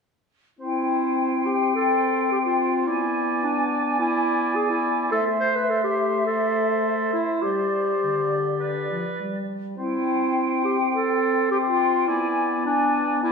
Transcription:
0.59 french horn section C4, clarinet E4, oboe C5, flute section G5
1.46 clarinet G4
1.74 clarinet A4
2.32 clarinet G4
2.45 clarinet F4
2.87 french horn section B3, clarinet E4, oboe D5, flute section G#5
3.44 clarinet D4
3.99 clarinet E4
4.55 clarinet G#4
4.70 clarinet E4
5.10 french horn section A3, clarinet A4, oboe C5, flute section E5
5.40 clarinet C5
5.55 clarinet B4
5.70 clarinet A4
5.84 clarinet G4
6.26 clarinet A4
7.13 clarinet E4
7.41 french horn section G3, clarinet G4, flute section D5
8.04 french horn section D3
8.60 oboe B4
8.90 french horn section F3
9.20 french horn section G3
9.77 french horn section C4, clarinet E4, oboe C5, flute section G5
10.64 clarinet G4
10.93 clarinet A4
11.50 clarinet G4, oboe C5, flute section G5
11.65 clarinet F4
12.07 french horn section B3, clarinet E4, oboe D5, flute section G#5
12.65 clarinet D4, oboe D5, flute section G#5
13.22 clarinet E4, oboe D5, flute section G#5

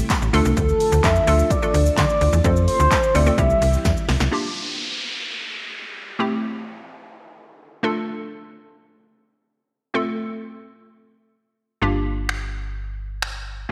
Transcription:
Already playing: string machine C3 G3 A3 E4 G4, synth pluck A3 C4 E4 G4
0.10 kick, clap, closed hi-hat, tambourine, shaker
0.22 fm bass A1, shaker
0.33 fm bass D2, string machine D3 F3 F4 A4, synth pluck A3 D4 F4 A4, open hi-hat, shaker
0.45 fm bass C2, shaker
0.57 fm bass D2, soft synth lead A4, kick, closed hi-hat, shaker
0.69 shaker
0.80 open hi-hat, shaker
0.92 fm bass D2, shaker
1.04 fm bass F2, soft synth lead E5, kick, clap, closed hi-hat, tambourine, shaker
1.15 shaker
1.27 fm bass D2, synth pluck A3 D4 F4 A4, open hi-hat, shaker
1.39 shaker
1.50 soft synth lead D5, kick, closed hi-hat, shaker
1.62 synth pluck A3 D4 F4 A4, shaker
1.74 fm bass D2, open hi-hat, shaker
1.86 shaker
1.98 fm bass D3, soft synth lead D5, kick, clap, closed hi-hat, tambourine, shaker
2.09 shaker
2.21 fm bass D2, open hi-hat, shaker
2.33 fm bass E2, shaker
2.44 fm bass F2, string machine C3, synth pluck A3 C4 F4 A4, soft synth lead C5, kick, closed hi-hat, shaker
2.56 shaker
2.68 soft synth lead C5, open hi-hat, shaker
2.80 fm bass D2, shaker
2.91 kick, clap, closed hi-hat, tambourine, shaker
3.03 shaker
3.14 fm bass D2, synth pluck A3 C4 F4 A4, soft synth lead D5, open hi-hat, shaker
3.26 synth pluck A3 C4 F4 A4, shaker
3.38 fm bass C2, string machine E3 G3 E4 G4, synth pluck G3 C4 E4 G4, soft synth lead E5, kick, closed hi-hat, shaker
3.50 shaker
3.62 fm bass C2, open hi-hat, shaker
3.73 shaker
3.85 fm bass E2, kick, snare, closed hi-hat, tambourine, shaker
3.97 shaker
4.09 fm bass C2, snare, open hi-hat, shaker
4.20 fm bass C2, snare, shaker
4.31 synth pluck A#3 D4 F4 G4, downlifter
6.19 synth pluck A3 C4 E4 G4
7.83 synth pluck A3 D4 F4 A4
9.94 synth pluck A3 C4 F4 A4
11.82 fm bass G1, synth pluck A#3 D4 F4 G4
12.29 finger snap
13.22 finger snap

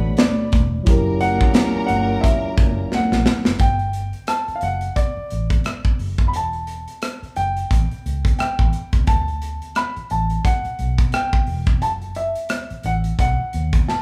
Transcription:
Already playing: fingered electric bass A1, trombone section A2 F#3 D4, tine electric piano B2 A3 D4 D5, violin section B4 B5, grand piano F#5
0.17 grand piano D5, snare, closed hi-hat, muted conga, high conga
0.39 high conga
0.52 fingered electric bass E1, kick, closed hi-hat, low conga
0.83 fingered electric bass F#1, tine electric piano F#3 E4, violin section A#5, kick, closed hi-hat
0.87 trombone section A#2 G3 C#4, tine electric piano G4 A#4, violin section A#4, muted conga, low conga
1.21 grand piano F#5, closed hi-hat, muted conga, high conga
1.41 kick
1.54 snare, closed hi-hat, muted conga, high conga
1.75 muted fingered electric bass stroke
1.87 fingered electric bass G1, grand piano F#5, closed hi-hat
1.91 muted conga, high conga, low conga
2.21 grand piano E5, kick, closed hi-hat
2.44 muted fingered electric bass stroke
2.57 fingered electric bass F#1, kick, closed hi-hat, high conga
2.92 grand piano F#5, muted fingered electric bass stroke, snare, muted conga, high conga
3.12 fingered electric bass A#1, snare, high conga
3.26 snare, low conga
3.45 fingered electric bass F#1, snare
3.59 fingered electric bass G1, grand piano G5, kick, closed hi-hat
3.79 closed hi-hat
3.93 closed hi-hat
4.13 closed hi-hat
4.27 grand piano A5, cross-stick, closed hi-hat
4.48 muted fingered electric bass stroke, closed hi-hat
4.55 grand piano F5
4.61 fingered electric bass F#1, grand piano F#5, closed hi-hat
4.81 closed hi-hat
4.96 grand piano D5, kick, closed hi-hat
5.17 muted fingered electric bass stroke
5.30 fingered electric bass A1, closed hi-hat
5.50 kick, closed hi-hat
5.64 cross-stick, closed hi-hat
5.85 kick
5.99 fingered electric bass F#1, open hi-hat
6.18 kick, cross-stick, closed hi-hat
6.28 grand piano B5
6.33 fingered electric bass E1, grand piano A5, closed hi-hat
6.53 closed hi-hat
6.67 closed hi-hat
6.88 closed hi-hat
7.02 cross-stick, closed hi-hat
7.23 muted fingered electric bass stroke, closed hi-hat
7.36 fingered electric bass F#1, grand piano G5, closed hi-hat
7.57 closed hi-hat
7.71 fingered electric bass A1, kick, closed hi-hat
7.91 muted fingered electric bass stroke, closed hi-hat
8.06 fingered electric bass C#2, closed hi-hat
8.25 kick, closed hi-hat
8.39 grand piano G5, muted fingered electric bass stroke, cross-stick, closed hi-hat
8.59 fingered electric bass A1, kick
8.73 closed hi-hat
8.93 fingered electric bass C#2, kick, cross-stick, closed hi-hat
9.07 fingered electric bass D2, grand piano A5, kick, closed hi-hat
9.28 closed hi-hat
9.42 closed hi-hat
9.62 closed hi-hat
9.75 grand piano B5, cross-stick, closed hi-hat
9.97 muted fingered electric bass stroke, closed hi-hat
10.10 fingered electric bass A1, grand piano A5, closed hi-hat
10.30 closed hi-hat
10.45 grand piano F#5, kick, closed hi-hat
10.65 muted fingered electric bass stroke, closed hi-hat
10.79 fingered electric bass B1, closed hi-hat
10.98 kick, closed hi-hat
11.12 grand piano G5, cross-stick, closed hi-hat
11.33 kick
11.47 fingered electric bass E1, open hi-hat
11.66 kick, cross-stick, closed hi-hat
11.82 fingered electric bass F#1, grand piano A5, closed hi-hat
12.02 closed hi-hat
12.15 grand piano E5, closed hi-hat
12.35 closed hi-hat
12.49 cross-stick, closed hi-hat
12.70 muted fingered electric bass stroke, closed hi-hat
12.83 fingered electric bass A1, grand piano F#5, closed hi-hat
13.04 closed hi-hat
13.19 fingered electric bass B1, grand piano F#5, kick, closed hi-hat
13.40 muted fingered electric bass stroke
13.53 fingered electric bass D#2, closed hi-hat
13.73 kick, closed hi-hat
13.88 grand piano A5, muted fingered electric bass stroke, snare

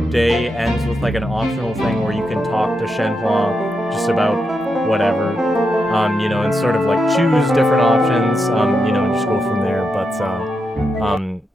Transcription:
Already playing: double bass section D#2, cello section D#2, harp D#3 C4
0.12 harp F4
0.29 viola section C4, harp C4, violin section F4 A4
0.49 harp F4
0.66 cello section C#2, double bass section C#2, harp C#3, viola section A#3, violin section F4 A#4
0.86 harp F4 A#4
1.05 cello section C2, double bass section C2, harp C3
1.23 harp F4
1.41 viola section C4, harp C4, violin section F4 A4
1.61 bassoon G3, harp F4
1.79 cello section C2, double bass section C2, harp C3, bassoon A3, viola section C4, violin section E4 G4
1.97 harp F3 E4 G4
2.04 harp C4
2.08 harp F4
2.13 harp A4
2.17 bassoon A3, clarinet F4, oboe C5, flute section A5
2.36 bassoon D4
2.54 bassoon C4
2.63 bassoon A#3
2.89 bassoon A3
2.99 bassoon C4
3.08 harp F3
3.12 harp A#3
3.17 harp D4
3.21 bassoon A#3, harp G4, oboe D5, flute section G5
3.42 bassoon A3
3.60 bassoon G3
3.78 bassoon A3
3.96 bassoon A#3
4.14 harp E3
4.19 harp A#3
4.23 harp C#4
4.28 bassoon A#3, clarinet E4, harp G4, oboe C#5
4.49 bassoon E4
4.66 bassoon C#4
4.75 bassoon C4
5.02 bassoon A#3
5.11 bassoon C#4
5.21 harp F3
5.25 harp A3
5.29 harp C4
5.34 bassoon C4, clarinet F4, harp A4, oboe C5, flute section A5
5.55 bassoon A#3
5.73 bassoon A3
6.27 harp C#3
6.31 harp A3
6.35 harp E4
6.40 clarinet C#4, harp A4, flute section A5
6.44 bassoon A3, oboe E5
6.97 bassoon E4
7.15 bassoon C#4
7.32 harp C3, bassoon B3
7.37 harp D4
7.41 harp F#4
7.45 clarinet C4, harp A4
7.49 bassoon C4, oboe D5, flute section F#5
8.02 bassoon E3
8.20 bassoon F#3
8.38 harp B2
8.42 harp D4
8.47 harp G4
8.51 harp D5
8.55 bassoon G3, clarinet B3, oboe D5, flute section G5
8.74 bassoon C#4
8.91 bassoon B3, oboe D5, flute section G5
9.01 bassoon A3
9.09 harp A#2, bassoon G3
9.19 harp G4
9.23 bassoon F#3, clarinet A#3, harp D5, oboe D5
9.27 flute section G5
9.45 harp A2, bassoon G3
9.51 harp D4
9.56 harp F#4
9.61 bassoon A3, clarinet A3, harp D5, oboe D5, flute section F#5
10.02 flute section F#5
10.20 harp A2, flute section B5
10.25 harp C#4
10.30 harp E4
10.34 clarinet A3, harp E5
10.39 oboe C#5, flute section A5
10.48 flute section G5
10.76 double bass section D2, cello section D2, harp D3, flute section F#5
10.93 harp D4, flute section E5
11.10 violin section A3 F#4 D5, harp F#4, viola section A4, flute section F#5

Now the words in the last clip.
day ends with like an optional thing where you can talk to Shenhua just about whatever. Um, you know, and sort of like choose different options, um, you know, and just go from there. But uh um,